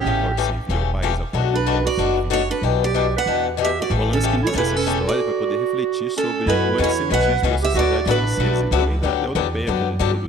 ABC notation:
X:1
M:4/4
L:1/16
Q:"Swing" 1/4=187
K:Amix
V:1 name="Steel-string acoustic guitar"
G4 z12 | z2 B4 d4 z2 c2 B2 | z2 d4 f4 z2 e2 d2 | z2 A4 c3/2 A/2 B2 A4 d2- |
d12 A4 | B4 c4 f4 z2 e2 | d4 B8- B2 z2 | z16 |]
V:2 name="Clarinet"
C4 z12 | z2 D4 F4 z2 F2 D2 | z2 G4 B4 z2 G2 F2 | z2 C4 E3/2 C/2 E2 C4 F2- |
F12 C4 | E4 E4 B4 z2 G2 | F4 D8- D2 z2 | z16 |]
V:3 name="Steel-string acoustic guitar"
[C,E,A,CG]2 z2 [C,E,A,CG]2 z2 [C,E,A,CG]2 z2 [C,E,A,CG]2 z2 | [B,,F,A,DF]2 z2 [B,,F,A,DF]2 z2 [B,,F,A,DF]2 z2 [B,,F,A,DF]2 z2 | [B,,E,B,DG]2 z2 [B,,E,B,DG]2 z2 [B,,E,B,DG]2 z2 [B,,E,B,DG]2 z2 | [C,E,A,CG]2 z2 [C,E,A,CG]2 z2 [C,E,A,CG]2 z2 [C,E,A,CG]2 z2 |
z16 | [B,,E,B,CF]2 z2 [B,,E,B,CF]2 z2 [B,,E,B,CF]2 z2 [B,,E,B,CF]2 z2 | [D,F,A,DFB]2 z2 [D,F,A,DFB]2 z2 [D,F,A,DFB]2 z2 [D,F,A,DFB]2 z2 | [D,F,B,DG]2 z2 [D,F,B,DG]2 z2 [D,F,B,DG]2 z2 [D,F,B,DG]2 z2 |]
V:4 name="Upright bass" clef=bass
A,,,8 E,,,8 | B,,,8 F,,,8 | B,,,8 E,,8 | A,,,8 E,,,8 |
z16 | F,,4 E,,4 B,,,4 C,,4 | D,,4 A,,,4 B,,,4 C,,4 | D,,4 E,,4 F,,4 G,,4 |]